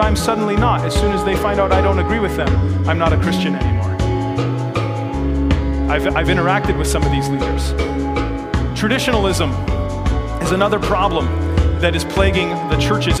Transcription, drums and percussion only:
0.02 kick loud
0.02 shaker medium
0.19 ride medium
0.19 tambourine medium
0.19 shaker medium
0.41 shaker medium
0.57 kick medium
0.57 ride soft
0.57 shaker soft
0.78 shaker medium
0.95 kick loud
0.95 ride medium
0.95 shaker medium
1.16 shaker soft
1.32 cross-stick medium
1.32 ride soft
1.32 shaker medium
1.54 shaker medium
1.71 cross-stick loud
1.71 ride medium
1.71 tambourine medium
1.71 shaker medium
1.92 shaker medium
2.09 ride soft
2.09 shaker medium
2.31 shaker soft
2.47 kick loud
2.47 ride medium
2.47 shaker medium
2.69 shaker medium
2.84 ride soft
2.84 shaker soft
3.06 kick loud
3.06 shaker medium
3.23 ride medium
3.23 tambourine medium
3.23 shaker medium
3.45 shaker medium
3.61 kick loud
3.61 ride soft
3.61 shaker soft
3.82 shaker medium
3.99 kick medium
3.99 ride medium
3.99 shaker medium
4.20 shaker medium
4.36 cross-stick medium
4.36 ride soft
4.36 shaker medium
4.58 shaker medium
4.75 cross-stick loud
4.75 ride medium
4.75 tambourine medium
4.75 shaker medium
4.96 shaker medium
5.13 ride soft
5.13 shaker soft
5.34 shaker soft
5.51 kick loud
5.51 ride medium
5.51 shaker medium
5.73 shaker soft
5.88 ride soft
5.88 shaker medium
6.10 shaker medium
6.26 ride medium
6.26 tambourine medium
6.26 shaker medium
6.48 shaker medium
6.64 kick medium
6.64 ride soft
6.64 shaker soft
6.85 shaker medium
7.02 kick loud
7.02 ride medium
7.02 shaker loud
7.23 shaker medium
7.39 cross-stick medium
7.39 ride soft
7.39 shaker medium
7.61 shaker medium
7.78 cross-stick medium
7.78 ride medium
7.78 tambourine medium
7.78 shaker medium
7.99 shaker medium
8.16 cross-stick medium
8.16 ride soft
8.16 shaker medium
8.38 shaker soft
8.54 kick loud
8.54 ride medium
8.54 shaker medium
8.76 shaker medium
8.91 ride soft
8.91 shaker soft
9.13 kick medium
9.13 shaker medium
9.30 ride medium
9.30 tambourine medium
9.30 shaker medium
9.51 shaker medium
9.68 kick medium
9.68 ride soft
9.68 shaker soft
9.89 shaker medium
10.06 kick loud
10.06 ride medium
10.06 shaker medium
10.27 shaker medium
10.43 cross-stick medium
10.43 ride medium
10.43 shaker medium
10.65 shaker medium
10.82 cross-stick loud
10.82 ride medium
10.82 tambourine medium
10.82 shaker medium
11.02 shaker medium
11.20 ride soft
11.20 shaker soft
11.41 shaker soft
11.57 kick loud
11.57 ride medium
11.57 shaker medium
11.79 shaker soft
11.94 ride soft
11.94 shaker medium
12.16 kick loud
12.16 shaker medium
12.33 ride medium
12.33 tambourine medium
12.33 shaker medium
12.55 shaker medium
12.72 kick medium
12.72 ride soft
12.72 shaker medium
12.93 shaker medium
13.10 kick loud
13.10 ride medium
13.10 shaker medium

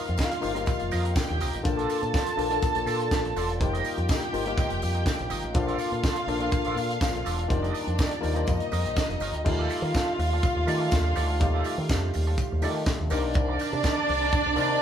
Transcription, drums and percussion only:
0.07 closed hi-hat soft
0.18 kick loud
0.18 snare loud
0.18 tambourine loud
0.32 closed hi-hat medium
0.42 open hi-hat medium
0.42 tambourine soft
0.56 closed hi-hat soft
0.66 kick loud
0.66 closed hi-hat medium
0.66 tambourine medium
0.80 closed hi-hat soft
0.91 open hi-hat medium
0.91 tambourine medium
1.05 closed hi-hat soft
1.16 kick loud
1.16 snare loud
1.16 tambourine loud
1.29 closed hi-hat soft
1.40 open hi-hat medium
1.40 tambourine medium
1.53 closed hi-hat soft
1.64 kick loud
1.64 closed hi-hat medium
1.64 tambourine soft
1.79 closed hi-hat soft
1.90 open hi-hat medium
1.90 tambourine medium
2.03 closed hi-hat soft
2.14 kick loud
2.14 snare loud
2.14 tambourine medium
2.26 closed hi-hat medium
2.39 open hi-hat medium
2.39 tambourine soft
2.51 closed hi-hat soft
2.62 kick loud
2.62 closed hi-hat medium
2.62 tambourine medium
2.75 closed hi-hat medium
2.87 open hi-hat medium
2.87 tambourine soft
3.00 closed hi-hat soft
3.11 kick loud
3.11 snare loud
3.11 tambourine medium
3.25 closed hi-hat soft
3.37 open hi-hat medium
3.37 tambourine medium
3.49 closed hi-hat soft
3.61 kick loud
3.61 closed hi-hat medium
3.75 closed hi-hat soft
3.84 open hi-hat medium
3.84 tambourine medium
3.98 closed hi-hat soft
4.09 kick loud
4.09 snare loud
4.09 tambourine medium
4.22 closed hi-hat medium
4.34 open hi-hat medium
4.34 tambourine soft
4.46 closed hi-hat medium
4.58 kick loud
4.58 closed hi-hat medium
4.58 tambourine medium
4.70 closed hi-hat medium
4.82 open hi-hat medium
4.82 tambourine medium
4.95 closed hi-hat soft
5.06 kick loud
5.06 snare loud
5.06 tambourine loud
5.19 closed hi-hat soft
5.30 open hi-hat medium
5.30 tambourine medium
5.42 closed hi-hat soft
5.54 kick loud
5.54 closed hi-hat medium
5.54 tambourine soft
5.68 closed hi-hat soft
5.79 open hi-hat medium
5.79 tambourine soft
5.92 closed hi-hat soft
6.03 kick loud
6.03 snare loud
6.03 tambourine loud
6.16 closed hi-hat medium
6.28 open hi-hat medium
6.40 closed hi-hat medium
6.52 kick loud
6.52 closed hi-hat medium
6.52 tambourine medium
6.65 closed hi-hat medium
6.77 open hi-hat medium
6.77 tambourine soft
6.91 closed hi-hat soft
7.01 kick loud
7.01 snare loud
7.01 tambourine loud
7.15 closed hi-hat soft
7.26 open hi-hat medium
7.26 tambourine medium
7.39 closed hi-hat soft
7.50 kick loud
7.50 closed hi-hat medium
7.64 closed hi-hat soft
7.75 open hi-hat medium
7.75 tambourine soft
7.88 closed hi-hat soft
7.98 kick loud
7.98 snare loud
7.98 tambourine loud
8.11 closed hi-hat medium
8.23 open hi-hat medium
8.23 tambourine soft
8.36 closed hi-hat soft
8.47 kick loud
8.47 closed hi-hat medium
8.47 tambourine medium
8.60 closed hi-hat medium
8.72 open hi-hat medium
8.72 tambourine soft
8.86 closed hi-hat medium
8.96 kick loud
8.96 snare loud
8.96 tambourine medium
9.10 closed hi-hat soft
9.20 open hi-hat medium
9.20 tambourine medium
9.34 closed hi-hat soft
9.45 kick loud
9.45 crash loud
9.45 tambourine soft
9.70 open hi-hat medium
9.70 tambourine medium
9.94 kick loud
9.94 snare loud
9.94 closed hi-hat medium
9.94 tambourine loud
10.20 open hi-hat medium
10.43 kick loud
10.43 closed hi-hat medium
10.43 tambourine medium
10.68 open hi-hat medium
10.68 tambourine medium
10.91 kick loud
10.91 snare loud
10.91 closed hi-hat medium
10.91 tambourine medium
11.16 open hi-hat medium
11.16 tambourine medium
11.40 kick loud
11.40 closed hi-hat medium
11.40 tambourine soft
11.64 open hi-hat medium
11.64 tambourine medium
11.89 kick loud
11.89 snare loud
11.89 closed hi-hat medium
11.89 tambourine loud
12.14 open hi-hat medium
12.14 tambourine soft
12.38 kick loud
12.38 closed hi-hat medium
12.38 tambourine medium
12.62 open hi-hat medium
12.62 tambourine medium
12.86 kick loud
12.86 snare loud
12.86 closed hi-hat medium
12.86 tambourine medium
13.10 open hi-hat medium
13.10 tambourine medium
13.34 kick loud
13.34 closed hi-hat medium
13.34 tambourine soft
13.59 open hi-hat medium
13.59 tambourine medium
13.83 kick loud
13.83 snare loud
13.83 closed hi-hat soft
13.83 tambourine medium
14.09 open hi-hat medium
14.32 kick loud
14.32 tambourine medium
14.56 open hi-hat medium
14.56 tambourine medium

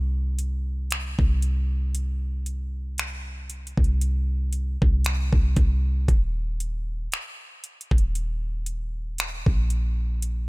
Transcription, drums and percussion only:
0.39 closed hi-hat medium
0.91 finger snap loud
0.91 closed hi-hat medium
1.19 kick medium
1.42 closed hi-hat medium
1.95 closed hi-hat medium
2.46 closed hi-hat medium
2.98 finger snap medium
2.98 closed hi-hat medium
3.50 closed hi-hat medium
3.67 closed hi-hat soft
3.77 kick medium
3.84 closed hi-hat soft
4.01 closed hi-hat medium
4.53 closed hi-hat medium
4.82 kick medium
5.04 finger snap loud
5.04 closed hi-hat medium
5.33 kick medium
5.56 kick medium
5.56 closed hi-hat medium
6.08 kick loud
6.08 closed hi-hat medium
6.60 closed hi-hat medium
7.12 finger snap loud
7.12 closed hi-hat medium
7.64 closed hi-hat medium
7.81 closed hi-hat soft
7.91 kick medium
7.98 closed hi-hat soft
8.15 closed hi-hat medium
8.66 closed hi-hat medium
9.18 finger snap loud
9.18 closed hi-hat medium
9.46 kick medium
9.70 closed hi-hat medium
10.22 closed hi-hat medium

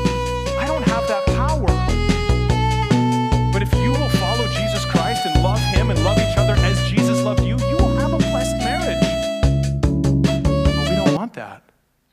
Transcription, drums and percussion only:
0.05 snare medium
0.05 closed hi-hat medium
0.26 closed hi-hat medium
0.46 snare soft
0.46 closed hi-hat medium
0.66 closed hi-hat medium
0.87 snare medium
0.87 closed hi-hat medium
1.07 closed hi-hat medium
1.27 kick loud
1.27 snare soft
1.27 closed hi-hat medium
1.48 closed hi-hat medium
1.68 kick loud
1.68 closed hi-hat medium
1.89 snare soft
1.89 closed hi-hat medium
2.09 snare loud
2.09 closed hi-hat medium
2.29 kick medium
2.29 closed hi-hat medium
2.50 kick medium
2.50 closed hi-hat medium
2.71 closed hi-hat medium
2.91 snare loud
2.91 closed hi-hat medium
3.12 closed hi-hat medium
3.32 kick medium
3.32 closed hi-hat medium
3.53 closed hi-hat medium
3.73 kick loud
3.73 closed hi-hat medium
3.94 closed hi-hat medium
4.14 snare medium
4.14 closed hi-hat medium
4.35 closed hi-hat medium
4.55 closed hi-hat medium
4.75 closed hi-hat medium
4.95 snare loud
4.95 closed hi-hat medium
5.16 snare soft
5.16 closed hi-hat medium
5.35 kick medium
5.35 closed hi-hat medium
5.56 snare soft
5.56 closed hi-hat medium
5.76 kick loud
5.76 closed hi-hat medium
5.96 closed hi-hat medium
6.17 snare loud
6.17 closed hi-hat medium
6.37 kick medium
6.37 closed hi-hat medium
6.57 kick medium
6.57 closed hi-hat medium
6.77 closed hi-hat medium
6.97 snare loud
6.97 closed hi-hat medium
7.18 closed hi-hat medium
7.37 kick loud
7.37 closed hi-hat medium
7.58 closed hi-hat medium
7.79 kick medium
7.79 closed hi-hat medium
8.00 closed hi-hat soft
8.20 snare medium
8.20 closed hi-hat medium
8.40 closed hi-hat medium
8.61 closed hi-hat medium
8.81 closed hi-hat medium
9.02 snare loud
9.02 closed hi-hat medium
9.22 closed hi-hat medium
9.43 kick loud
9.43 snare soft
9.43 closed hi-hat medium
9.63 closed hi-hat medium
9.83 kick medium
9.83 closed hi-hat medium
10.04 closed hi-hat medium
10.24 snare medium
10.24 closed hi-hat medium
10.45 kick medium
10.45 closed hi-hat medium
10.65 kick medium
10.65 closed hi-hat medium
10.85 closed hi-hat medium
11.06 snare loud
11.06 closed hi-hat medium

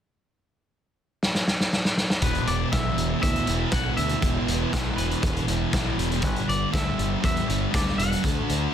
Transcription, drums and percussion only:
1.23 snare medium
1.35 snare medium
1.48 snare medium
1.60 snare medium
1.73 snare medium
1.85 snare loud
1.97 snare loud
2.10 snare loud
2.22 kick loud
2.22 closed hi-hat loud
2.35 closed hi-hat soft
2.47 closed hi-hat medium
2.72 kick loud
2.72 snare loud
2.72 closed hi-hat loud
2.98 closed hi-hat medium
3.23 kick loud
3.23 closed hi-hat loud
3.36 closed hi-hat medium
3.47 closed hi-hat medium
3.71 kick loud
3.71 snare loud
3.71 closed hi-hat loud
3.97 closed hi-hat medium
4.09 closed hi-hat soft
4.22 kick loud
4.22 closed hi-hat medium
4.48 closed hi-hat medium
4.73 kick loud
4.73 snare loud
4.73 closed hi-hat loud
4.98 closed hi-hat medium
5.11 closed hi-hat soft
5.23 kick loud
5.23 closed hi-hat medium
5.36 closed hi-hat soft
5.48 closed hi-hat medium
5.73 kick loud
5.73 snare loud
5.73 closed hi-hat loud
5.99 closed hi-hat medium
6.11 closed hi-hat soft
6.22 kick loud
6.22 closed hi-hat loud
6.36 closed hi-hat soft
6.49 closed hi-hat medium
6.74 kick loud
6.74 snare loud
6.74 closed hi-hat loud
6.99 closed hi-hat medium
7.24 kick loud
7.24 closed hi-hat loud
7.37 closed hi-hat medium
7.50 closed hi-hat medium
7.74 kick loud
7.74 snare loud
7.74 closed hi-hat loud
7.88 snare soft
7.99 closed hi-hat medium
8.12 closed hi-hat medium
8.24 kick loud
8.24 closed hi-hat loud
8.49 closed hi-hat medium

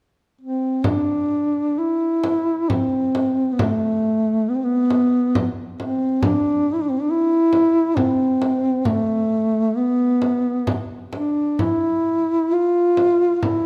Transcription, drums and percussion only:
0.84 frame drum medium
2.24 frame drum medium
2.70 frame drum medium
3.15 frame drum soft
3.59 frame drum medium
4.90 frame drum soft
5.35 frame drum medium
5.80 frame drum soft
6.23 frame drum medium
7.53 frame drum medium
7.97 frame drum medium
8.42 frame drum soft
8.85 frame drum medium
10.22 frame drum soft
10.67 frame drum medium
11.13 frame drum soft
11.59 frame drum medium
12.97 frame drum soft
13.43 frame drum medium

